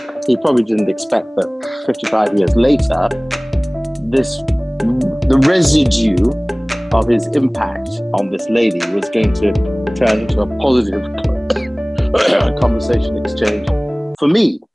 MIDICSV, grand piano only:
0, 0, Header, 1, 2, 480
1, 0, Start_track
1, 0, Key_signature, -1, "minor"
1, 0, Tempo, 422535
1, 893, Time_signature, 4, 2, 24, 8
1, 16076, End_track
2, 0, Start_track
2, 0, Title_t, "Grand piano"
2, 0, Program_c, 0, 0
2, 0, Note_on_c, 0, 62, 58
2, 0, Note_on_c, 0, 74, 83
2, 131, Note_off_c, 0, 74, 0
2, 136, Note_off_c, 0, 62, 0
2, 172, Note_on_c, 0, 74, 86
2, 182, Note_on_c, 0, 62, 69
2, 370, Note_off_c, 0, 74, 0
2, 376, Note_off_c, 0, 62, 0
2, 412, Note_on_c, 0, 76, 79
2, 422, Note_on_c, 0, 64, 58
2, 610, Note_off_c, 0, 76, 0
2, 616, Note_off_c, 0, 64, 0
2, 894, Note_on_c, 0, 74, 108
2, 903, Note_on_c, 0, 62, 84
2, 1091, Note_off_c, 0, 74, 0
2, 1097, Note_off_c, 0, 62, 0
2, 1134, Note_on_c, 0, 76, 80
2, 1143, Note_on_c, 0, 64, 57
2, 1331, Note_off_c, 0, 76, 0
2, 1337, Note_off_c, 0, 64, 0
2, 1375, Note_on_c, 0, 74, 81
2, 1384, Note_on_c, 0, 62, 62
2, 1572, Note_off_c, 0, 74, 0
2, 1577, Note_off_c, 0, 62, 0
2, 1614, Note_on_c, 0, 72, 81
2, 1623, Note_on_c, 0, 60, 60
2, 1811, Note_off_c, 0, 72, 0
2, 1817, Note_off_c, 0, 60, 0
2, 1854, Note_on_c, 0, 74, 92
2, 1863, Note_on_c, 0, 62, 70
2, 2051, Note_off_c, 0, 74, 0
2, 2057, Note_off_c, 0, 62, 0
2, 2093, Note_on_c, 0, 74, 75
2, 2103, Note_on_c, 0, 62, 60
2, 2291, Note_off_c, 0, 74, 0
2, 2296, Note_off_c, 0, 62, 0
2, 2333, Note_on_c, 0, 76, 78
2, 2342, Note_on_c, 0, 64, 69
2, 2531, Note_off_c, 0, 76, 0
2, 2536, Note_off_c, 0, 64, 0
2, 2573, Note_on_c, 0, 74, 90
2, 2582, Note_on_c, 0, 62, 69
2, 2771, Note_off_c, 0, 74, 0
2, 2776, Note_off_c, 0, 62, 0
2, 2814, Note_on_c, 0, 74, 96
2, 2824, Note_on_c, 0, 62, 76
2, 3011, Note_off_c, 0, 74, 0
2, 3017, Note_off_c, 0, 62, 0
2, 3054, Note_on_c, 0, 76, 88
2, 3063, Note_on_c, 0, 64, 62
2, 3251, Note_off_c, 0, 76, 0
2, 3256, Note_off_c, 0, 64, 0
2, 3291, Note_on_c, 0, 74, 83
2, 3300, Note_on_c, 0, 62, 61
2, 3490, Note_off_c, 0, 74, 0
2, 3495, Note_off_c, 0, 62, 0
2, 3531, Note_on_c, 0, 72, 77
2, 3540, Note_on_c, 0, 60, 57
2, 3729, Note_off_c, 0, 72, 0
2, 3735, Note_off_c, 0, 60, 0
2, 3771, Note_on_c, 0, 74, 80
2, 3781, Note_on_c, 0, 62, 63
2, 3970, Note_off_c, 0, 74, 0
2, 3975, Note_off_c, 0, 62, 0
2, 4011, Note_on_c, 0, 74, 84
2, 4020, Note_on_c, 0, 62, 64
2, 4210, Note_off_c, 0, 74, 0
2, 4215, Note_off_c, 0, 62, 0
2, 4251, Note_on_c, 0, 76, 87
2, 4260, Note_on_c, 0, 64, 62
2, 4449, Note_off_c, 0, 76, 0
2, 4455, Note_off_c, 0, 64, 0
2, 4732, Note_on_c, 0, 74, 112
2, 4741, Note_on_c, 0, 62, 89
2, 4930, Note_off_c, 0, 74, 0
2, 4936, Note_off_c, 0, 62, 0
2, 4974, Note_on_c, 0, 76, 77
2, 4982, Note_on_c, 0, 64, 62
2, 5171, Note_off_c, 0, 76, 0
2, 5176, Note_off_c, 0, 64, 0
2, 5213, Note_on_c, 0, 74, 88
2, 5222, Note_on_c, 0, 62, 62
2, 5411, Note_off_c, 0, 74, 0
2, 5416, Note_off_c, 0, 62, 0
2, 5452, Note_on_c, 0, 72, 86
2, 5461, Note_on_c, 0, 60, 66
2, 5650, Note_off_c, 0, 72, 0
2, 5656, Note_off_c, 0, 60, 0
2, 5689, Note_on_c, 0, 74, 87
2, 5699, Note_on_c, 0, 62, 70
2, 5889, Note_off_c, 0, 74, 0
2, 5894, Note_off_c, 0, 62, 0
2, 5934, Note_on_c, 0, 74, 86
2, 5943, Note_on_c, 0, 62, 66
2, 6131, Note_off_c, 0, 74, 0
2, 6137, Note_off_c, 0, 62, 0
2, 6172, Note_on_c, 0, 76, 87
2, 6181, Note_on_c, 0, 64, 70
2, 6370, Note_off_c, 0, 76, 0
2, 6375, Note_off_c, 0, 64, 0
2, 6413, Note_on_c, 0, 74, 85
2, 6423, Note_on_c, 0, 62, 69
2, 6611, Note_off_c, 0, 74, 0
2, 6616, Note_off_c, 0, 62, 0
2, 6653, Note_on_c, 0, 74, 97
2, 6663, Note_on_c, 0, 62, 76
2, 6851, Note_off_c, 0, 74, 0
2, 6857, Note_off_c, 0, 62, 0
2, 6896, Note_on_c, 0, 76, 86
2, 6904, Note_on_c, 0, 64, 66
2, 7092, Note_off_c, 0, 76, 0
2, 7097, Note_off_c, 0, 64, 0
2, 7134, Note_on_c, 0, 74, 81
2, 7143, Note_on_c, 0, 62, 60
2, 7331, Note_off_c, 0, 74, 0
2, 7337, Note_off_c, 0, 62, 0
2, 7374, Note_on_c, 0, 72, 74
2, 7383, Note_on_c, 0, 60, 62
2, 7572, Note_off_c, 0, 72, 0
2, 7577, Note_off_c, 0, 60, 0
2, 7614, Note_on_c, 0, 74, 82
2, 7623, Note_on_c, 0, 62, 60
2, 7812, Note_off_c, 0, 74, 0
2, 7817, Note_off_c, 0, 62, 0
2, 7853, Note_on_c, 0, 74, 78
2, 7863, Note_on_c, 0, 62, 67
2, 8051, Note_off_c, 0, 74, 0
2, 8057, Note_off_c, 0, 62, 0
2, 8095, Note_on_c, 0, 76, 76
2, 8104, Note_on_c, 0, 64, 68
2, 8292, Note_off_c, 0, 76, 0
2, 8297, Note_off_c, 0, 64, 0
2, 8571, Note_on_c, 0, 74, 112
2, 8581, Note_on_c, 0, 62, 84
2, 8770, Note_off_c, 0, 74, 0
2, 8776, Note_off_c, 0, 62, 0
2, 8813, Note_on_c, 0, 76, 80
2, 8823, Note_on_c, 0, 64, 60
2, 9011, Note_off_c, 0, 76, 0
2, 9016, Note_off_c, 0, 64, 0
2, 9054, Note_on_c, 0, 74, 76
2, 9063, Note_on_c, 0, 62, 58
2, 9251, Note_off_c, 0, 74, 0
2, 9257, Note_off_c, 0, 62, 0
2, 9291, Note_on_c, 0, 72, 81
2, 9300, Note_on_c, 0, 60, 61
2, 9489, Note_off_c, 0, 72, 0
2, 9495, Note_off_c, 0, 60, 0
2, 9532, Note_on_c, 0, 74, 92
2, 9540, Note_on_c, 0, 62, 70
2, 9730, Note_off_c, 0, 74, 0
2, 9735, Note_off_c, 0, 62, 0
2, 9772, Note_on_c, 0, 74, 83
2, 9782, Note_on_c, 0, 62, 62
2, 9970, Note_off_c, 0, 74, 0
2, 9976, Note_off_c, 0, 62, 0
2, 10012, Note_on_c, 0, 76, 89
2, 10021, Note_on_c, 0, 64, 64
2, 10210, Note_off_c, 0, 76, 0
2, 10216, Note_off_c, 0, 64, 0
2, 10253, Note_on_c, 0, 74, 91
2, 10263, Note_on_c, 0, 62, 73
2, 10451, Note_off_c, 0, 74, 0
2, 10457, Note_off_c, 0, 62, 0
2, 10493, Note_on_c, 0, 74, 92
2, 10502, Note_on_c, 0, 62, 77
2, 10691, Note_off_c, 0, 74, 0
2, 10696, Note_off_c, 0, 62, 0
2, 10734, Note_on_c, 0, 76, 81
2, 10743, Note_on_c, 0, 64, 66
2, 10931, Note_off_c, 0, 76, 0
2, 10937, Note_off_c, 0, 64, 0
2, 10973, Note_on_c, 0, 74, 76
2, 10983, Note_on_c, 0, 62, 66
2, 11171, Note_off_c, 0, 74, 0
2, 11176, Note_off_c, 0, 62, 0
2, 11213, Note_on_c, 0, 72, 75
2, 11222, Note_on_c, 0, 60, 68
2, 11411, Note_off_c, 0, 72, 0
2, 11416, Note_off_c, 0, 60, 0
2, 11452, Note_on_c, 0, 74, 82
2, 11461, Note_on_c, 0, 62, 65
2, 11650, Note_off_c, 0, 74, 0
2, 11656, Note_off_c, 0, 62, 0
2, 11691, Note_on_c, 0, 74, 76
2, 11700, Note_on_c, 0, 62, 71
2, 11890, Note_off_c, 0, 74, 0
2, 11895, Note_off_c, 0, 62, 0
2, 11933, Note_on_c, 0, 76, 74
2, 11942, Note_on_c, 0, 64, 63
2, 12131, Note_off_c, 0, 76, 0
2, 12136, Note_off_c, 0, 64, 0
2, 12414, Note_on_c, 0, 74, 107
2, 12422, Note_on_c, 0, 62, 81
2, 12611, Note_off_c, 0, 74, 0
2, 12616, Note_off_c, 0, 62, 0
2, 12655, Note_on_c, 0, 76, 81
2, 12663, Note_on_c, 0, 64, 62
2, 12852, Note_off_c, 0, 76, 0
2, 12857, Note_off_c, 0, 64, 0
2, 12894, Note_on_c, 0, 74, 77
2, 12903, Note_on_c, 0, 62, 67
2, 13092, Note_off_c, 0, 74, 0
2, 13096, Note_off_c, 0, 62, 0
2, 13136, Note_on_c, 0, 72, 76
2, 13145, Note_on_c, 0, 60, 62
2, 13332, Note_off_c, 0, 72, 0
2, 13338, Note_off_c, 0, 60, 0
2, 13374, Note_on_c, 0, 74, 90
2, 13384, Note_on_c, 0, 62, 73
2, 13572, Note_off_c, 0, 74, 0
2, 13577, Note_off_c, 0, 62, 0
2, 13618, Note_on_c, 0, 74, 85
2, 13626, Note_on_c, 0, 62, 58
2, 13814, Note_off_c, 0, 74, 0
2, 13818, Note_off_c, 0, 62, 0
2, 13853, Note_on_c, 0, 76, 82
2, 13862, Note_on_c, 0, 64, 61
2, 14051, Note_off_c, 0, 76, 0
2, 14056, Note_off_c, 0, 64, 0
2, 14094, Note_on_c, 0, 74, 94
2, 14104, Note_on_c, 0, 62, 70
2, 14291, Note_off_c, 0, 74, 0
2, 14297, Note_off_c, 0, 62, 0
2, 14332, Note_on_c, 0, 74, 108
2, 14339, Note_on_c, 0, 62, 77
2, 14530, Note_off_c, 0, 74, 0
2, 14535, Note_off_c, 0, 62, 0
2, 14571, Note_on_c, 0, 76, 81
2, 14580, Note_on_c, 0, 64, 69
2, 14770, Note_off_c, 0, 76, 0
2, 14775, Note_off_c, 0, 64, 0
2, 14810, Note_on_c, 0, 74, 82
2, 14820, Note_on_c, 0, 62, 65
2, 15009, Note_off_c, 0, 74, 0
2, 15015, Note_off_c, 0, 62, 0
2, 15052, Note_on_c, 0, 72, 80
2, 15061, Note_on_c, 0, 60, 64
2, 15250, Note_off_c, 0, 72, 0
2, 15256, Note_off_c, 0, 60, 0
2, 15292, Note_on_c, 0, 74, 86
2, 15300, Note_on_c, 0, 62, 58
2, 15490, Note_off_c, 0, 74, 0
2, 15495, Note_off_c, 0, 62, 0
2, 15532, Note_on_c, 0, 74, 88
2, 15541, Note_on_c, 0, 62, 68
2, 15730, Note_off_c, 0, 74, 0
2, 15736, Note_off_c, 0, 62, 0
2, 15773, Note_on_c, 0, 76, 78
2, 15782, Note_on_c, 0, 64, 58
2, 15971, Note_off_c, 0, 76, 0
2, 15976, Note_off_c, 0, 64, 0
2, 16076, End_track
0, 0, End_of_file